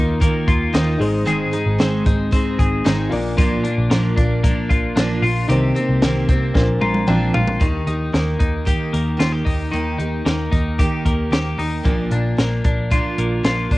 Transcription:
Already playing: D#2 D#3 A#3 D#4 F4 A#4
0.20 D#3 A#3 D#4 F4, kick, closed hi-hat
0.48 D#2 F4, kick, closed hi-hat
0.73 D#2 D#3 A#3 D#4 F4, snare, closed hi-hat
0.98 G#1 G#2 G#3 C4 D#4 G#4 C5, open hi-hat
1.25 G#2 D#3 G#3 C4 D#4 G#4, closed hi-hat
1.51 G#3 C4 D#4 G#4, closed hi-hat
1.66 G#1
1.79 G#1 G#2 D#3 G#3 C4 D#4 G#4, snare, closed hi-hat
2.04 G#1 G#3 C4 D#4 G#4, kick, closed hi-hat
2.31 G#3 C4 D#4 G#4, kick, closed hi-hat
2.59 G#1 G#4, kick, closed hi-hat
2.84 G#1 G#2 D#3 G#3 C4 D#4 G#4, snare, closed hi-hat
3.10 A#1 A#2 D4 F4 A#4 D5, open hi-hat
3.15 A#3
3.38 A#2 F3 A#3 D4 F4, kick, closed hi-hat
3.64 A#3 D4 F4, closed hi-hat
3.78 A#1
3.90 A#1 A#2 F3 A#3 D4 F4, snare, closed hi-hat
4.17 A#1 A#3 D4 F4, kick, closed hi-hat
4.44 F3 A#3 D4 F4, kick, closed hi-hat
4.69 A#1 F4, kick, closed hi-hat
4.96 A#1 A#2 F3 A#3 D4 F4, snare, closed hi-hat
5.22 A#1 A#3 D4 F4, open hi-hat
5.48 C2 C3 D#3 A#3 C4 D#4 G4 A#4 C5, closed hi-hat
5.75 A#3 C4 G4, closed hi-hat
5.89 C2
6.02 C2 C3 D#3 A#3 C4 G4, snare, closed hi-hat
6.28 C2 A#3 C4 G4, kick, closed hi-hat
6.54 A#1 A#2 F3 C4 D4 F4 A#4 C5, kick, snare
6.81 A#1 F4 A#5, high tom
6.94 high tom
7.07 A#1 A#2 F3 C4 D4 F4 G5, mid tom
7.33 A#1 C4 D4 F4 F5, floor tom
7.47 floor tom
7.60 D#2 D#3 A#3 D#4 G4, kick, closed hi-hat
7.87 D#2 A#3 D#4 G4, closed hi-hat
8.12 D#2 D#3 A#3 D#4 G4, snare, closed hi-hat
8.39 D#2 D#4, kick, closed hi-hat
8.65 D#3 A#3 D#4 G4, kick, closed hi-hat
8.93 D#2 A#3, closed hi-hat
9.17 D#2 D#3 A#3 D#4 F4 G4, snare, closed hi-hat
9.33 G4
9.45 D#2 D#4, kick, open hi-hat
9.72 D#2 D#3 A#3 D#4 G4, closed hi-hat
9.99 D#2 A#3 D#4 G4, closed hi-hat
10.26 D#2 D#3 A#3 D#4 G4, snare, closed hi-hat
10.52 D#2 D#4, kick, closed hi-hat
10.79 D#3 A#3 D#4 G4, kick, closed hi-hat
11.06 D#2 A#3, kick, closed hi-hat
11.31 D#2 D#3 A#3 D#4 G4, snare, closed hi-hat
11.58 D#2 A#3 D#4 G4, open hi-hat
11.83 A#1 A#2 F3 A#3 D4 F4, kick, closed hi-hat
12.11 A#1 A#3 D4 F4, closed hi-hat
12.37 A#1 F3 A#3 D4 F4, snare, closed hi-hat
12.65 A#1 D4, kick, closed hi-hat
12.90 A#2 F3 A#3 D4 F4, kick, closed hi-hat
13.18 A#1 A#3, closed hi-hat
13.43 A#1 F3 A#3 D4 F4, snare, closed hi-hat
13.69 A#1 A#3 D4 F4, kick, open hi-hat

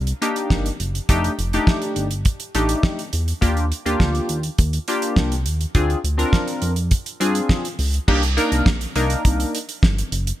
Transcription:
Already playing: C2
0.07 closed hi-hat
0.22 A#3 D4 D#4 G4, closed hi-hat
0.36 closed hi-hat
0.50 G1, kick, snare
0.66 closed hi-hat
0.80 F#1, closed hi-hat
0.95 closed hi-hat
1.09 F1 A3 D4 D#4 G4, kick, closed hi-hat
1.24 closed hi-hat
1.39 F1, closed hi-hat
1.53 A3 D4 D#4 G4, closed hi-hat
1.67 kick, snare
1.82 closed hi-hat
1.96 G1, closed hi-hat
2.11 closed hi-hat
2.25 kick, closed hi-hat
2.40 closed hi-hat
2.55 A1 A3 D4 D#4 G4, closed hi-hat
2.69 closed hi-hat
2.83 kick, snare
2.99 closed hi-hat
3.13 E2, closed hi-hat
3.28 closed hi-hat
3.41 D#2 A#3 D4 F4 G4, kick, closed hi-hat
3.57 closed hi-hat
3.72 closed hi-hat
3.86 D#2 A#3 D4 F4 G4, closed hi-hat
4.00 D2, kick, snare
4.15 closed hi-hat
4.29 D#2, closed hi-hat
4.43 closed hi-hat
4.58 D#2, kick, closed hi-hat
4.73 closed hi-hat
4.88 A#3 D4 F4 G4, closed hi-hat
5.02 closed hi-hat
5.16 C2, kick, snare
5.32 closed hi-hat
5.45 D#2, closed hi-hat
5.61 closed hi-hat
5.75 D2 C4 D4 F4 G#4, kick, closed hi-hat
5.90 closed hi-hat
6.04 D2, closed hi-hat
6.18 C4 D4 F4 A#4, closed hi-hat
6.33 kick, snare
6.48 closed hi-hat
6.62 F2, closed hi-hat
6.76 closed hi-hat
6.91 kick, closed hi-hat
7.06 closed hi-hat
7.20 G2 C4 D4 F4 G#4, closed hi-hat
7.35 closed hi-hat
7.49 kick, snare
7.65 closed hi-hat
7.79 C#2, open hi-hat
7.94 closed hi-hat
8.08 C2 A#3 D4 D#4 G4, kick, crash
8.23 closed hi-hat
8.37 A#3 D4 D#4 A#4, closed hi-hat
8.52 C2, closed hi-hat
8.66 A#1, kick, snare
8.81 closed hi-hat
8.96 C2 A#3 D4 D#4 A#4, closed hi-hat
9.10 closed hi-hat
9.25 C2, kick, closed hi-hat
9.40 closed hi-hat
9.55 closed hi-hat
9.69 closed hi-hat
9.83 G1, kick, snare
9.98 closed hi-hat
10.12 F#1, closed hi-hat
10.27 closed hi-hat

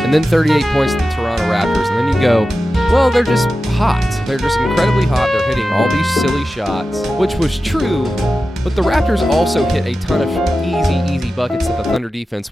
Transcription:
Already playing: F#1 F#4
0.11 snare
0.23 A#1, hi-hat pedal, ride
0.47 A#4, ride
0.61 C#2 G#4, hi-hat pedal, ride
0.85 D#3 G#3 C#4 F#4
0.99 D#2 F#4, ride
1.36 F2 F4, hi-hat pedal, ride
1.61 F3 A#3 D#4 G#4 A#4, ride
1.75 G2, ride
2.12 F#2 D#3 G#3 C#4 F#4, ride
2.49 F2, hi-hat pedal, ride
2.74 A#4, kick, crash
2.88 D#2, hi-hat pedal
3.12 G#4, ride
3.25 B1 D#3 G#3 C#4 F#4 A#4, ride
3.50 muted upright bass stroke, ride
3.63 A#1, hi-hat pedal, ride
3.89 F#4
4.02 G#1, hi-hat pedal, ride
4.14 snare
4.26 muted upright bass stroke, snare, ride
4.39 F#1 A#4, ride
4.64 D#3 G#3 C#4 F#4 B4
4.77 B1, hi-hat pedal, ride
5.01 ride
5.15 D#2 C#5, hi-hat pedal, ride
5.39 ride
5.52 G#2 C5, ride
5.79 F#3 A3 C4 D#4
5.90 F2, ride
6.16 F#3 A3 C4 F4
6.28 D#2, hi-hat pedal, ride
6.52 muted upright bass stroke, ride
6.66 C#2 D#3 G#3 C#4 F4, ride
6.92 D#4 G#4 C5 D#5
7.04 C2 G5, hi-hat pedal, ride
7.09 G#4 D#5 F5 G#5
7.28 snare
7.42 F1, hi-hat pedal, ride
7.66 snare, ride
7.80 G#1 F#3 C4 F4 G#4, ride
8.04 D#4 G#4 C5 D#5, snare
8.18 A#1 G5, snare, hi-hat pedal, ride
8.22 G#4 D#5 F5 G#5
8.42 muted upright bass stroke, kick
8.56 C2, ride
8.69 snare
8.81 E4 E5, snare
8.94 C#2, ride
8.99 F4 C5 C#5 F5
9.18 A#3 D#4 F4 F#4, snare
9.22 E4 E5
9.32 D#2, hi-hat pedal, ride
9.38 G#4 D#5 F5 G#5
9.55 E5, snare
9.59 F4 C5 C#5 F5
9.70 F#2, hi-hat pedal, ride
9.94 ride
10.08 G#2 F#3 C4 F4 G#4, ride
10.12 E4 E5
10.21 F2
10.34 C#2 F4 C5 C#5 F5
10.46 D#2, ride
10.52 E4 E5
10.73 G#4 D#5 F5 G#5
10.83 F2, hi-hat pedal, ride
10.89 F4 C5 C#5 F5
11.08 ride
11.22 F#2, ride
11.50 E4 E5
11.60 D#2, hi-hat pedal, ride
11.65 F4 A#4 C#5 F5
11.84 D#3 G#3 C#4 F4, ride
11.89 E4 E5

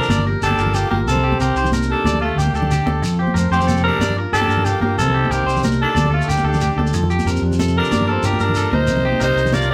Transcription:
Already playing: F3 D4 A#4
0.02 low conga, shekere
0.08 G1 G2 D5, high conga, low conga, shekere
0.19 low conga
0.26 G4 A#4
0.42 G1 A#3 D4 G4 A4, shekere
0.51 high conga
0.58 G1 F4 A#4, shekere
0.66 low conga
0.74 G2 A#3 G4 A4, shekere
0.91 G1 A#3 F4 G4 A#4, high conga
1.07 C2 C3 C4 A4, shekere
1.15 low conga
1.24 G4, low conga
1.32 high conga
1.39 C2 C4 G4 A#4, shekere
1.48 low conga
1.55 C2 D#4 C5, shekere
1.64 low conga, shekere
1.72 G2 A#4, high conga, shekere
1.82 shekere
1.89 D4 G4 A4
2.04 D2 D3 D5, high conga, low conga, shekere
2.13 low conga
2.21 G3 A3 F4 A4
2.36 D2 G3 G4, shekere
2.41 A#3
2.46 high conga
2.53 D2 G3 G4 A4, shekere
2.58 D4
2.62 low conga
2.71 D3 G4, shekere
2.86 D2 G3 A4, high conga
3.02 F2 F3, shekere
3.19 G4 C5, low conga
3.27 high conga
3.34 F2 A3 A#4 C5, shekere
3.44 low conga
3.51 F2 A3 C4 G4 C5, shekere
3.60 low conga, shekere
3.67 C3 A4, high conga, shekere
3.77 shekere
3.84 D4 G4 A#4
3.99 G2 D5, high conga, low conga, shekere
4.10 low conga
4.18 F4 A#4
4.32 G2 A#3 D4 G4 A4, shekere
4.41 high conga
4.48 G2 D4 A#4, shekere
4.57 low conga
4.65 G2 G4 A4, shekere
4.69 A#3
4.80 G2 F4 G4 A#4, high conga
4.85 A#3
4.97 C2 C3 C4 A4, shekere
5.08 low conga
5.14 D#4 G4, low conga
5.25 high conga
5.30 C2 G3 C4 D#4 G4 A#4, shekere
5.41 low conga
5.46 C2 D4 C5, shekere
5.56 low conga, shekere
5.63 G2 A#4, high conga, shekere
5.72 shekere
5.80 D4 D#4 A4
5.95 D2 D3 D5, high conga, low conga, shekere
6.05 low conga
6.11 D4 F4 A4
6.17 A3
6.22 shekere
6.28 D2 G3 A#3 D4 G4, shekere
6.37 high conga, low conga, shekere
6.44 D2 D4 A4
6.48 D4 G4
6.53 low conga, shekere
6.61 A2 G4, low conga, shekere
6.71 low conga
6.76 D2 D4 A4, high conga, low conga
6.86 low conga, shekere
6.93 F2 F3, shekere
7.03 low conga
7.10 G4, shekere
7.19 high conga, shekere
7.25 F2 C4 A#4, low conga, shekere
7.30 G4
7.36 shekere
7.42 F2 D4
7.51 F4, low conga, shekere
7.59 C3 A4, high conga, shekere
7.68 shekere
7.77 D4 G4 A#4
7.84 low conga, shekere
7.91 G2 D5, high conga, low conga, shekere
8.01 low conga
8.08 F4 A4 A#4
8.12 C4
8.23 G2 G3 D4 F4 G4 A#4, shekere
8.33 high conga
8.40 G2 D4 A#4, shekere
8.49 low conga
8.55 A2 A4, shekere
8.72 D2 A#2 D#4 A#4 C5, high conga
8.87 C2 C3, shekere
8.96 low conga
9.05 D#4 G4, low conga
9.12 high conga
9.20 C2 G3 D#4 G4 A#4 C5, shekere
9.29 low conga
9.36 C2 D4, shekere
9.45 low conga, shekere
9.52 G2 F4 A#4 D5, high conga, shekere
9.62 shekere
9.70 D5

